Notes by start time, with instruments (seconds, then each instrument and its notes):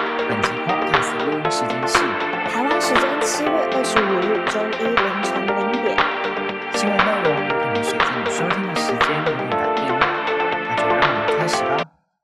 Already playing: string section D#3 G3 A#3 G4, tine electric piano A#3 D#4 G4 A#4
0.06 closed hi-hat
0.19 fingered electric bass A#1, synth arpeggio sound A#4, open hi-hat
0.31 fingered electric bass A#1, synth arpeggio sound G3, closed hi-hat
0.44 fingered electric bass D#2, synth arpeggio sound G3, kick, clap, closed hi-hat
0.57 closed hi-hat
0.69 fingered electric bass A#1, synth arpeggio sound A#3, tine electric piano A#3 D#4 G4 D#5, open hi-hat
0.82 fingered electric bass A#1, synth arpeggio sound G4, closed hi-hat
0.94 fingered electric bass D#2, synth arpeggio sound G4, kick, clap, closed hi-hat
1.07 closed hi-hat
1.20 fingered electric bass A#1, synth arpeggio sound A#4, open hi-hat
1.32 fingered electric bass A#1, synth arpeggio sound G3, closed hi-hat
1.45 fingered electric bass D2, synth arpeggio sound F3, string section F3 A3 D4 A4, tine electric piano A3 D4 F4 A4, kick, closed hi-hat
1.57 closed hi-hat
1.70 fingered electric bass A1, synth arpeggio sound A3, open hi-hat
1.83 fingered electric bass A1, synth arpeggio sound F4, closed hi-hat
1.95 fingered electric bass D2, synth arpeggio sound F4, kick, clap, closed hi-hat
2.08 closed hi-hat
2.20 fingered electric bass A1, synth arpeggio sound A4, open hi-hat
2.33 fingered electric bass A1, synth arpeggio sound F3, closed hi-hat
2.45 fingered electric bass D2, synth arpeggio sound F3, kick, closed hi-hat
2.58 closed hi-hat
2.71 fingered electric bass A1, synth arpeggio sound A3, tine electric piano A3 D4 F4 D5, open hi-hat
2.83 fingered electric bass A1, synth arpeggio sound F4, closed hi-hat
2.96 fingered electric bass D2, synth arpeggio sound F4, kick, clap, closed hi-hat
3.09 closed hi-hat
3.21 fingered electric bass A1, synth arpeggio sound A4, open hi-hat
3.34 fingered electric bass A1, synth arpeggio sound F3, closed hi-hat
3.46 fingered electric bass F1, synth arpeggio sound F3, tine electric piano A3 C4 F4 G4, string section C4 G4, kick, closed hi-hat
3.59 closed hi-hat
3.72 fingered electric bass F2, synth arpeggio sound G3, open hi-hat
3.84 fingered electric bass F2, synth arpeggio sound C4, closed hi-hat
3.97 fingered electric bass F1, synth arpeggio sound C4, kick, clap, closed hi-hat
4.10 closed hi-hat
4.22 fingered electric bass F2, synth arpeggio sound F4, open hi-hat
4.35 fingered electric bass F2, synth arpeggio sound F3, closed hi-hat
4.47 fingered electric bass F1, synth arpeggio sound F3, kick, clap, closed hi-hat
4.60 closed hi-hat
4.72 fingered electric bass F2, synth arpeggio sound C4, open hi-hat
4.85 fingered electric bass F2, synth arpeggio sound C4, kick, closed hi-hat
4.98 fingered electric bass F1, synth arpeggio sound G4, kick, clap, closed hi-hat
5.10 closed hi-hat
5.23 fingered electric bass F2, synth arpeggio sound G3, tine electric piano A3 C4 F4 G4, open hi-hat
5.36 fingered electric bass F2, synth arpeggio sound C4, closed hi-hat
5.48 fingered electric bass G1, string section D3 G3 A#3, synth arpeggio sound G3, tine electric piano A#3 D4 G4 A#4, kick, closed hi-hat
5.61 closed hi-hat
5.74 fingered electric bass G2, synth arpeggio sound A#3, open hi-hat
5.86 fingered electric bass G2, synth arpeggio sound G4, closed hi-hat
5.99 fingered electric bass G1, synth arpeggio sound G4, kick, clap, closed hi-hat
6.11 closed hi-hat
6.24 fingered electric bass G2, synth arpeggio sound A#4, open hi-hat
6.37 fingered electric bass G2, synth arpeggio sound G3, closed hi-hat
6.49 fingered electric bass G1, synth arpeggio sound G3, kick, closed hi-hat
6.62 closed hi-hat
6.74 fingered electric bass G2, tine electric piano A#3 D4 G4 D5, synth arpeggio sound A#3, open hi-hat
6.87 fingered electric bass G2, synth arpeggio sound G4, closed hi-hat
7.00 fingered electric bass G1, synth arpeggio sound G4, kick, clap, closed hi-hat
7.12 closed hi-hat
7.25 fingered electric bass G2, synth arpeggio sound A#4, open hi-hat
7.37 fingered electric bass G2, synth arpeggio sound G3, closed hi-hat
7.50 fingered electric bass D#2, string section D#3, synth arpeggio sound G3, tine electric piano A#3 D#4 G4 A#4, kick, closed hi-hat
7.63 closed hi-hat
7.75 fingered electric bass A#1, synth arpeggio sound A#3, open hi-hat
7.88 fingered electric bass A#1, synth arpeggio sound G4, closed hi-hat
8.00 fingered electric bass D#2, synth arpeggio sound G4, kick, clap, closed hi-hat
8.13 closed hi-hat
8.26 fingered electric bass A#1, synth arpeggio sound A#4, open hi-hat
8.38 fingered electric bass A#1, synth arpeggio sound G3, closed hi-hat
8.51 fingered electric bass D#2, synth arpeggio sound G3, kick, clap, closed hi-hat
8.64 closed hi-hat
8.76 fingered electric bass A#1, tine electric piano A#3 D#4 G4 D#5, synth arpeggio sound A#3, open hi-hat
8.89 fingered electric bass A#1, synth arpeggio sound G4, closed hi-hat
9.01 fingered electric bass D#2, synth arpeggio sound G4, kick, clap, closed hi-hat
9.14 closed hi-hat
9.26 fingered electric bass A#1, synth arpeggio sound A#4, open hi-hat
9.39 fingered electric bass A#1, synth arpeggio sound G3, closed hi-hat
9.51 fingered electric bass D2, string section F3 A3 D4 A4, synth arpeggio sound F3, tine electric piano A3 D4 F4 A4, kick, closed hi-hat
9.64 closed hi-hat
9.77 fingered electric bass A1, synth arpeggio sound A3, open hi-hat
9.89 fingered electric bass A1, synth arpeggio sound F4, closed hi-hat
10.02 fingered electric bass D2, synth arpeggio sound F4, kick, clap, closed hi-hat
10.15 closed hi-hat
10.27 fingered electric bass A1, synth arpeggio sound A4, open hi-hat
10.40 fingered electric bass A1, synth arpeggio sound F3, closed hi-hat
10.52 fingered electric bass D2, synth arpeggio sound F3, kick, closed hi-hat
10.65 closed hi-hat
10.78 fingered electric bass A1, synth arpeggio sound A3, tine electric piano A3 D4 F4 D5, open hi-hat
10.90 fingered electric bass A1, synth arpeggio sound F4, closed hi-hat
11.03 fingered electric bass D2, synth arpeggio sound F4, kick, clap, closed hi-hat
11.15 closed hi-hat
11.28 fingered electric bass A1, synth arpeggio sound A4, open hi-hat
11.41 fingered electric bass A1, synth arpeggio sound F3, closed hi-hat
11.53 fingered electric bass F1, synth arpeggio sound F3, tine electric piano A3 C4 F4 G4, string section C4 G4, kick, closed hi-hat
11.66 closed hi-hat
11.79 fingered electric bass F2, synth arpeggio sound G3, open hi-hat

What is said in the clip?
本集 Podcast 的录音时间是台湾时间七月二十五日周一凌晨零点。新闻内容有可能随着你收听的时间有点改变喽，那就让我们开始吧。